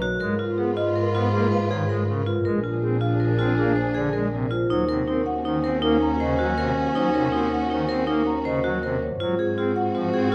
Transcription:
0.02 F#4 C#5
0.20 G#2 G#3 F4 A#4 B4
0.39 F4
0.57 B3 G#4
0.77 F4 D#5
0.96 A#4
1.14 B3 F4
1.32 A#3 G#4
1.51 B4 F5
1.70 D#3 G#4 C#5
1.89 G#3 A#4
2.08 C#3 A#4
2.26 F4 B4
2.45 A#1 G#3 D4 G#4 A#4
2.64 F4
2.82 C4 G#4
3.01 F4 F5
3.20 A#4
3.39 C4 F4
3.58 A#3 G#4
3.76 C5 G#5
3.94 D3 G#4 D5
4.13 G#3 A#4
4.33 C3 A#4
4.51 F4 C5
4.70 D#2 F#3 C#4 D#4 F#4 C5
4.88 C3 A#4
5.08 C4 D#4 A#4
5.26 F#5
5.45 D#3 D#4 C5
5.64 C4 A#4
5.82 A#3 D#4 A#4
6.02 A#5
6.20 C#3 C5 D#5
6.39 F#3 F#4
6.58 C3 A#4 C5
6.77 C#5
6.95 F#3 D#4 C5
7.14 C3 A#4
7.32 C4 D#4 A#4
7.52 F#5
7.70 D#3 D#4 C5
7.89 C4 A#4
8.07 A#3 D#4 A#4
8.27 A#5
8.45 C#3 C5 D#5
8.64 F#3 F#4
8.83 C3 A#4 C5
9.03 C#5
9.20 G#2 F#3 C4 F4 F#4 C5
9.39 G#4
9.58 C4 F4 G#4
9.76 F#5
9.95 F3 F4 C5
10.14 C4 G#4

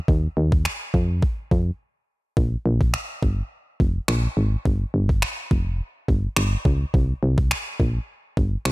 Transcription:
0.08 D#2, kick
0.37 D#2
0.52 kick
0.65 finger snap
0.94 F2, kick
1.23 kick
1.51 F2, kick
2.37 A#1, kick
2.66 A#1
2.81 kick
2.94 finger snap
3.23 G1, kick
3.80 F1, kick
4.08 A#1, finger snap
4.37 G#1
4.65 G1, kick
4.94 G1
5.09 kick
5.22 finger snap
5.51 F1, kick
6.08 G1, kick
6.36 G1, finger snap
6.65 C#2, kick
6.94 C2, kick
7.23 C2
7.38 kick
7.51 finger snap
7.80 A#1, kick
8.37 G1, kick
8.65 C2, finger snap

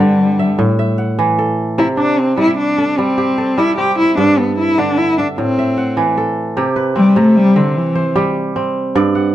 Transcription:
Already playing: G2 G3 C4 A4
0.00 D3
0.39 E5
0.59 A2
0.79 E5
0.98 F#5
1.19 E3
1.39 A4
1.78 C3 E4
1.97 D4
2.19 C4
2.37 G3 E4
2.58 D4
2.78 A4
2.98 G3 C4
3.18 G4
3.38 A4
3.58 G3 E4
3.78 C4 G4
3.99 E4
4.17 G2 D4
4.38 B3 A4
4.59 E4
4.78 D3 D4
4.97 E4
5.18 D4 E5
5.38 A2 C4
5.59 E5
5.77 F#5
5.97 E3
6.17 A4
6.57 C3 G4
6.76 B4
6.96 G3 C4
7.16 C3 A3
7.36 G3
7.56 D3 C4
7.76 E3
7.95 C5
8.16 G3 G4
8.56 C4
8.95 G2 D5
9.15 F#5

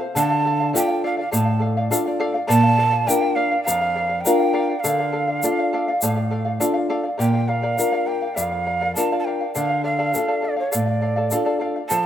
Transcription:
0.00 C5 F5
0.15 D3 A4 D5 F5 A5, shaker
0.30 D5 F5
0.45 A4 D5 F5
0.60 D5 F5
0.73 D4 F4 A4 D5 F5 G5, shaker
0.88 D5 F5
1.04 A4 D5 F5
1.17 D5 F5
1.31 A2 A4 D5 F5 A5, shaker
1.45 D5 F5
1.59 A4 D5 F5
1.77 D5 F5
1.90 D4 F4 A4 D5 F5, shaker
2.06 D5 F5
2.20 A4 D5 F5
2.34 D5 F5
2.47 A#2 A#4 D5 F5 A5, shaker
2.63 D5 F5
2.78 A#4 D5 F5
2.92 D5 F5
3.06 D4 F4 A#4 D5 F5 G5, shaker
3.21 D5 F5
3.35 A#4 D5 F5
3.51 D5 F5
3.63 A#4 F5
3.67 F2 D5, shaker
3.81 D5 F5
3.95 A#4 D5 F5
4.09 D5 F5
4.21 G5
4.25 D4 F4 A#4 D5 F5, shaker
4.39 D5 F5
4.53 A#4 D5 F5
4.70 D5 F5
4.80 A4 F5
4.84 D3 D5 F5, shaker
4.98 D5 F5
5.12 A4 D5 F5
5.28 D5 F5
5.43 D4 F4 A4 D5 F5, shaker
5.59 D5 F5
5.73 A4 D5 F5
5.88 D5 F5
6.02 A2 A4 D5 F5, shaker
6.16 D5 F5
6.31 A4 D5 F5
6.45 D5 F5
6.60 D4 F4 A4 D5 F5, shaker
6.74 D5 F5
6.89 A4 D5 F5
7.03 D5 F5
7.18 A#2 A#4 D5 F5 G5, shaker
7.34 D5 F5
7.48 A#4 D5 F5
7.62 A#4 D5 F5
7.78 D4 F4 A#4 D5 F5, shaker
7.92 A#4 D5 F5
8.07 A#4 D5 F5 G5
8.22 D5 F5
8.35 F2 A#4 D5 F5, shaker
8.51 D5 F5
8.66 A#4 D5 F5
8.81 A#4 D5 F5
8.95 D4 F4 A#4 D5 F5 A5, shaker
9.12 A#4 D5 F5
9.20 A5
9.25 A#4 D5 F5 G5
9.41 D5 F5
9.55 D3 A4 D5 F5, shaker
9.69 D5 F5
9.83 A4 D5 F5
9.99 A4 D5 F5
10.14 D4 F4 A4 D5 F5, shaker
10.28 A4 D5 F5
10.42 A4 D5 F5
10.56 C#5 D5 F5
10.72 A2 A4 D5 F5, shaker
10.86 D5 F5
11.01 A4 D5 F5
11.16 A4 D5 F5
11.31 D4 F4 A4 D5 F5, shaker
11.45 A4 D5 F5
11.60 A4 D5 F5
11.76 D5 F5
11.89 F3 A4 C5 F5 A5, shaker

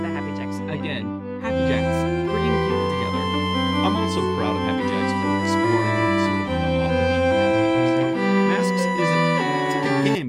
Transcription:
Already playing: G2 E4 B4 B5
0.15 D4
0.58 B3
0.79 C4
1.01 D4
1.22 B3
1.43 E2 C4 C5 G5
1.85 E4
2.06 F4
2.27 E2 G4 C5 C6
2.49 B4
2.70 F#2 B3 A4
2.91 G4
3.12 C4 A4
3.33 D4
3.53 C4 B4
3.74 D4
3.95 E4 A4
4.16 F#4
4.37 D4
4.59 C4
4.80 G2 B3 G4 B5
5.01 C4
5.22 D4 B4
5.42 E4
5.64 A2 F4 D5
5.84 E4
6.06 G2
6.26 D4
6.47 E2 C4 C5 G5
6.89 F2 B3
7.10 C4
7.31 G2 E4
7.52 A2
7.73 B2
7.94 C3
8.15 G3 B3 G4 B5
8.57 F#3 B4
8.78 C5
8.98 E3 B3 D5
9.40 D3 C#4 F#4
9.82 C#3 G4 A5
10.03 A4

